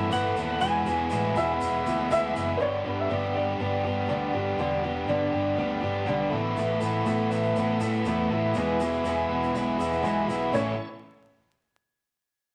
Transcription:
Already playing: steel-string acoustic guitar B3 E4 A4, overdriven electric guitar B3 E4, tonewheel organ B3 E4 A4 B4, clean electric guitar E5
0.10 fingered electric bass G1, overdriven electric guitar E3 A3 B3 E4, steel-string acoustic guitar A4, clean electric guitar F#5, shaker
0.36 fingered electric bass D#2, overdriven electric guitar A3 B3 E4, shaker
0.60 fingered electric bass E1, overdriven electric guitar E2 B2 E3 G#3 B3 E4, tonewheel organ B3 E4 G#4 B4, steel-string acoustic guitar G#4, clean electric guitar G#5, shaker
0.86 fingered electric bass E1, overdriven electric guitar E3 G#3 B3 E4, steel-string acoustic guitar G#4, shaker
1.10 fingered electric bass A1, overdriven electric guitar E2 B2 E3 G#3 B3 E4, steel-string acoustic guitar G#4, shaker
1.35 fingered electric bass E1, overdriven electric guitar E3 G#3 B3 E4, steel-string acoustic guitar G#4, upright piano E5, shaker
1.58 fingered electric bass E1, clean electric guitar F#5, shaker
1.85 fingered electric bass D2, steel-string acoustic guitar B3 E4 G#4, shaker
2.11 fingered electric bass D2, overdriven electric guitar E3 G#3 B3 E4, steel-string acoustic guitar G#4, upright piano E5, shaker
2.35 fingered electric bass F#1, overdriven electric guitar E3 G#3 B3 E4, shaker
2.57 fingered electric bass G1, overdriven electric guitar G2 D3 G3, upright piano C5
2.62 overdriven electric guitar B3 D4 G4, tonewheel organ B3 D4 G4 B4, upright piano C#5
2.85 fingered electric bass G1, overdriven electric guitar G3 B3 D4 G4, upright piano B4
3.00 upright piano E5
3.09 fingered electric bass G1, steel-string acoustic guitar G2 D3, overdriven electric guitar G3 B3 D4 G4
3.35 overdriven electric guitar G2 D3 G3 B3 D4 G4, upright piano D5
3.59 fingered electric bass G1, overdriven electric guitar G3 B3 D4 G4
3.85 fingered electric bass G2, overdriven electric guitar G3 B3 D4 G4
4.08 fingered electric bass D2, overdriven electric guitar G2 D3 G3 B3 D4 G4
4.33 fingered electric bass G1, overdriven electric guitar G3 B3 D4 G4
4.58 fingered electric bass E1, overdriven electric guitar G2 D3 G3 B3 D4 G4
4.84 overdriven electric guitar G3 B3 D4 G4
5.07 fingered electric bass G1, steel-string acoustic guitar G2 D3, overdriven electric guitar G3 B3 D4 G4
5.32 fingered electric bass G1, overdriven electric guitar G2 D3 G3 B3 D4 G4
5.57 fingered electric bass D2, overdriven electric guitar G3 B3 D4 G4
5.81 fingered electric bass G1, overdriven electric guitar G3 B3 D4 G4
6.05 fingered electric bass B1, overdriven electric guitar G2 D3 G3 B3 D4 G4
6.30 fingered electric bass A1, overdriven electric guitar A2 E3 A3 B3 E4, tonewheel organ B3 E4 A4 B4, steel-string acoustic guitar A4
6.55 fingered electric bass A1, overdriven electric guitar A2 E3 A3 B3 E4, steel-string acoustic guitar A4, shaker
6.80 fingered electric bass A1, overdriven electric guitar A3 B3 E4, steel-string acoustic guitar A4, shaker
7.06 fingered electric bass A1, overdriven electric guitar E3 A3 B3 E4, steel-string acoustic guitar A4, shaker
7.31 overdriven electric guitar A2 E3 A3 B3 E4, shaker
7.44 shaker
7.56 fingered electric bass A1, overdriven electric guitar E3 A3 B3 E4, steel-string acoustic guitar A4, shaker
7.79 fingered electric bass A2, overdriven electric guitar A3 B3 E4, steel-string acoustic guitar A4, shaker
7.92 shaker
8.05 fingered electric bass E2, overdriven electric guitar A2 E3 A3 B3 E4, steel-string acoustic guitar A4, shaker
8.30 fingered electric bass A1, overdriven electric guitar A3 B3 E4, steel-string acoustic guitar A4
8.54 fingered electric bass E1, overdriven electric guitar E2 B2 E3 G#3 B3 E4, tonewheel organ B3 E4 G#4 B4, shaker
8.58 steel-string acoustic guitar G#4
8.80 overdriven electric guitar E3 G#3 B3 E4, steel-string acoustic guitar G#4, shaker
8.93 shaker
9.04 fingered electric bass E1, overdriven electric guitar E3 G#3 B3 E4, steel-string acoustic guitar G#4, shaker
9.29 fingered electric bass E1, overdriven electric guitar E2 B2 E3 G#3 B3 E4
9.43 shaker
9.54 fingered electric bass B1, overdriven electric guitar E3 G#3 B3 E4, shaker
9.58 steel-string acoustic guitar G#4
9.78 fingered electric bass E1, overdriven electric guitar E3 G#3 B3 E4, steel-string acoustic guitar G#4, shaker
9.92 shaker
10.02 fingered electric bass B1, overdriven electric guitar E2 B2, steel-string acoustic guitar E3 G#4, shaker
10.06 overdriven electric guitar E3 G#3 B3 E4
10.26 fingered electric bass B1, overdriven electric guitar E4, steel-string acoustic guitar G#4, shaker
10.31 overdriven electric guitar E3 G#3 B3
10.54 fingered electric bass A1, overdriven electric guitar A2 E3 A3 C#4 E4, tonewheel organ C#4 E4 A4 C#5, steel-string acoustic guitar A4, upright piano C#5, shaker

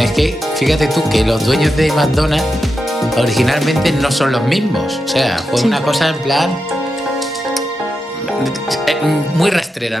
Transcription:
Already playing: fm bass G#1, string section F4 A#4 F5 C6, string machine A#4 A#5
0.07 closed hi-hat, tambourine, cabasa
0.17 fm bass G#1, kick, closed hi-hat, tambourine, cabasa
0.32 closed hi-hat, cabasa
0.36 string section C5
0.42 grand piano D#4 G#4 A#4 G5, closed hi-hat, open hi-hat, tambourine, cabasa
0.56 closed hi-hat, tambourine, cabasa
0.66 string section G5, kick, snare, closed hi-hat, tambourine, cabasa
0.81 grand piano D#4 G#4 A#4 G5, closed hi-hat, tambourine, cabasa
0.91 closed hi-hat, open hi-hat, tambourine, cabasa
1.05 fm bass G#1, closed hi-hat, tambourine, cabasa
1.15 grand piano D#4 G#4 A#4 G5, kick, closed hi-hat, tambourine, cabasa
1.29 snare, closed hi-hat, tambourine, cabasa
1.40 fm bass G#1, closed hi-hat, open hi-hat, tambourine, cabasa
1.54 grand piano D#4 G#4 A#4 G5, closed hi-hat, tambourine, high conga, cabasa
1.64 kick, snare, closed hi-hat, cabasa
1.79 fm bass D#1, closed hi-hat, high conga, cabasa
1.89 string section A#3, grand piano D#4 A#4 C5 A#5, closed hi-hat, open hi-hat, tambourine, cabasa
2.03 fm bass C2, closed hi-hat, tambourine, high conga, cabasa
2.09 string section D#4
2.14 kick, closed hi-hat, tambourine, cabasa
2.28 closed hi-hat, tambourine, cabasa
2.38 grand piano D#4 A#4 C5 G5, closed hi-hat, open hi-hat, tambourine, cabasa
2.52 snare, closed hi-hat, tambourine, high conga, cabasa
2.63 kick, snare, closed hi-hat, tambourine, cabasa
2.77 grand piano D#4 A#4 C5 G5, closed hi-hat, tambourine, cabasa
2.88 closed hi-hat, open hi-hat, tambourine, cabasa
3.02 fm bass A#1, snare, closed hi-hat, tambourine, cabasa
3.12 grand piano D#4 A#4 C5 G5, snare, closed hi-hat, tambourine, cabasa
3.26 snare, closed hi-hat, tambourine, cabasa
3.37 fm bass G1, grand piano D#4 A#4 C5 G5, snare, closed hi-hat, open hi-hat, tambourine, cabasa
3.44 snare, closed hi-hat
3.51 snare, closed hi-hat, tambourine, cabasa
3.56 snare, closed hi-hat
3.61 snare, closed hi-hat, tambourine, cabasa
3.76 fm bass G1, grand piano D#4 A#4 C5 G5, closed hi-hat, tambourine, high conga, cabasa
3.86 fm bass C2, grand piano C#4 A#4 C5 G#5, snare, closed hi-hat, open hi-hat, tambourine, high conga, cabasa
4.00 snare, closed hi-hat, tambourine, cabasa
4.11 string machine A#4 A#5, string section A#4
4.35 grand piano C#4 A#4 C5 G#5
4.43 string section F5
4.74 grand piano C#4 A#4 C5 G#5
5.09 grand piano C#4 A#4 C5 G#5
5.19 string section C6
5.48 grand piano C#4 A#4 C5 G#5
5.83 grand piano C#4 A#4 C5 A#5
6.32 grand piano C#4 A#4 C5 G#5
6.71 grand piano C#4 A#4 C5 G#5
7.06 grand piano C#4 A#4 C5 G#5
7.45 grand piano C#4 A#4 C5 G#5
7.79 string section G#3, grand piano G#3 F4 G#4 A#4 D#5 G#5
7.85 string section F4
8.24 string section C5
8.29 grand piano G#3 F4 G#4 A#4 D#5 G5
8.68 grand piano G#3 F4 G#4 A#4 D#5 G5, string section A#5
9.02 grand piano G#3 F4 G#4 A#4 D#5 G5
9.41 grand piano G#3 F4 G#4 A#4 D#5 G5

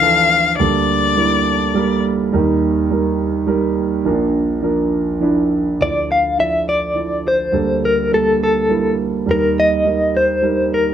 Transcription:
Already playing: grand piano D2 D3 E3 E4 D5, viola F5
0.00 grand piano E3 F3 A4
0.58 grand piano D2 D3 G3 A#3 A4, viola D5
1.16 grand piano G3 A#3 E4
1.74 grand piano G3 A#3 A#4
2.32 grand piano D#2 D#3 G3 D#4 A#4
2.90 grand piano G3 D#4 A#4
3.47 grand piano G3 D#4 A#4
4.05 grand piano A#1 A#2 F3 D4 A#4
4.62 grand piano F3 D4 A#4
5.21 grand piano F3 D4 E4
5.80 grand piano D2 D3 F3 E4 D5, clean electric guitar D5
6.12 clean electric guitar F5
6.38 grand piano F3 E4 D5, clean electric guitar E5
6.69 clean electric guitar D5
6.95 grand piano F3 E4 D5
7.28 clean electric guitar C5
7.52 grand piano D2 D3 G3 A#3 A4
7.85 clean electric guitar A#4
8.11 grand piano G3 A#3 A4, clean electric guitar A4
8.44 clean electric guitar A4
8.69 grand piano G3 A#3 E4
9.26 grand piano D#2 D#3 G3 D#4 A#4
9.31 clean electric guitar A#4
9.60 clean electric guitar D#5
9.85 grand piano G3 D#4 A#4
10.17 clean electric guitar C5
10.42 grand piano G3 D#4 A#4
10.74 clean electric guitar A#4

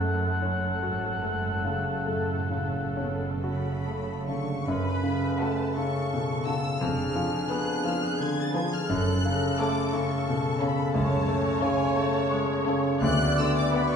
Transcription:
Already playing: double bass section F#1, cello section F#2, grand piano F#2, viola section A3 A4, oboe F#5
0.01 grand piano A3
0.42 grand piano C#4
0.83 cello section G#2, grand piano F#4
1.22 grand piano A3
1.64 cello section F#2, grand piano C#3
2.06 cello section A2, grand piano A3
2.50 grand piano C#3
2.97 cello section B2, grand piano C#4
3.43 cello section C#3, grand piano F#4, violin section B5
3.87 grand piano A3
4.27 grand piano C#3, cello section D3, violin section C#6
4.65 double bass section F#1, cello section F#2, grand piano F#2, french horn section C#4 A4, viola section B4, violin section B5
5.03 grand piano C#3
5.40 grand piano A3, violin section F#4 A4 A5
5.77 grand piano C#3, viola section A4, violin section C#6
6.13 grand piano B2
6.46 grand piano C#3, violin section F#4 A4 E6
6.81 double bass section F1, grand piano F2, cello section F2, french horn section D4 G#4, viola section G#4, violin section F6
7.15 grand piano F3
7.50 grand piano B3, violin section G#4 B4 F#6
7.85 grand piano F3, violin section F6
8.04 violin section F#6
8.20 grand piano D3, violin section G#6
8.40 violin section A6
8.54 grand piano F3, violin section G#4 B4 G#6
8.74 violin section F6
8.88 double bass section F#1, grand piano F#2, cello section F#2, french horn section C#4 A4, viola section A4, violin section F#6
9.25 grand piano C#3
9.60 grand piano A3, violin section A4 C#5 D6
9.93 grand piano C#3, violin section C#6
10.29 grand piano B2
10.60 grand piano C#3, violin section A4 C#5 B5
10.93 double bass section C#2, cello section C#2, grand piano F#2, viola section C#5, violin section A5
11.28 grand piano A3
11.62 grand piano C#3, violin section A4 C#5 G#5
11.96 grand piano A3, violin section A5
12.31 grand piano G#3
12.66 grand piano C#3, violin section A4 C#5
13.01 grand piano D2, double bass section D2, cello section D2, french horn section B3 F#4, viola section D5, violin section F#6
13.38 grand piano D3, violin section E6
13.57 violin section D6
13.74 grand piano B3, violin section B4 F#5 B5
13.92 violin section C#6

